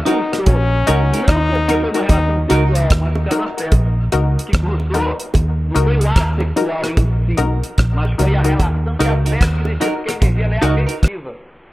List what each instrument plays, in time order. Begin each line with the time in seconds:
0.05 clean electric guitar D#4 F#4 A#4, synth stab D#4 F#4 A#4, trombone D#4, closed hi-hat, low bongo
0.32 synth stab F#4 A#4, cross-stick, closed hi-hat
0.46 fingered electric bass A#1, trombone C#4, kick, closed hi-hat, high bongo
0.87 fingered electric bass C#2, synth stab D#4 F#4 A#4, clean electric guitar D#4 F#4 A#4, closed hi-hat, high bongo
1.14 clean electric guitar D#4 F#4 A#4, closed hi-hat
1.28 fingered electric bass D#2, trombone D#4, kick, cross-stick, closed hi-hat
1.55 high bongo
1.68 synth stab D#4 F#4 A#4, clean electric guitar D#4 F#4 A#4, closed hi-hat, low bongo
1.94 synth stab D#4 F#4 A#4, clean electric guitar D#4 F#4 A#4, closed hi-hat
2.09 fingered electric bass D#2, trombone D#4, kick, closed hi-hat, high bongo
2.50 fingered electric bass C#2, synth stab D#4 F#4 A#4, clean electric guitar D#4 F#4 A#4, closed hi-hat, high bongo
2.75 closed hi-hat
2.90 fingered electric bass D#2, kick, cross-stick, closed hi-hat
3.15 high bongo
3.31 synth stab D#4 F#4 A#4, closed hi-hat, low bongo
3.57 synth stab F#4 A#4, closed hi-hat
3.72 fingered electric bass A#1, kick, closed hi-hat, high bongo
4.12 fingered electric bass C#2, synth stab D#4 F#4 A#4, closed hi-hat, high bongo
4.39 closed hi-hat
4.53 fingered electric bass D#2, kick, cross-stick, closed hi-hat
4.80 high bongo
4.94 synth stab D#4 F#4 A#4, closed hi-hat, low bongo
5.20 closed hi-hat
5.34 fingered electric bass D#2, kick, closed hi-hat, high bongo
5.74 fingered electric bass C#2, synth stab D#4 F#4 A#4, closed hi-hat, high bongo
6.01 closed hi-hat
6.16 fingered electric bass D#2, kick, cross-stick, closed hi-hat
6.40 high bongo
6.56 synth stab D#4 F#4 A#4, closed hi-hat, low bongo
6.82 synth stab F#4 A#4, cross-stick, closed hi-hat
6.97 fingered electric bass A#1, kick, closed hi-hat, high bongo
7.37 fingered electric bass B1, synth stab D#4 F#4 A#4, closed hi-hat, high bongo
7.63 closed hi-hat
7.78 fingered electric bass A#1, kick, cross-stick, closed hi-hat
8.05 high bongo
8.18 fingered electric bass C#2, synth stab D#4 F#4 A#4, closed hi-hat, low bongo
8.44 synth stab D#4 F#4 A#4, closed hi-hat
8.60 fingered electric bass D#2, kick, closed hi-hat, high bongo
8.99 fingered electric bass C#2, synth stab D#4 F#4 A#4, clean electric guitar D#4 F#4 A#4, closed hi-hat, high bongo
9.26 clean electric guitar D#4 F#4 A#4, closed hi-hat
9.41 fingered electric bass D#2, kick, cross-stick, closed hi-hat
9.65 high bongo
9.80 clean electric guitar D#4 F#4 A#4, synth stab D#4 F#4 A#4, closed hi-hat, low bongo
10.07 synth stab F#4 A#4, cross-stick, closed hi-hat
10.22 fingered electric bass A#1, kick, closed hi-hat, high bongo
10.61 fingered electric bass C#2, clean electric guitar D#4 F#4 A#4, synth stab D#4 F#4 A#4, closed hi-hat, high bongo
10.87 clean electric guitar D#4 F#4 A#4, closed hi-hat
11.03 fingered electric bass D#2, kick, cross-stick, closed hi-hat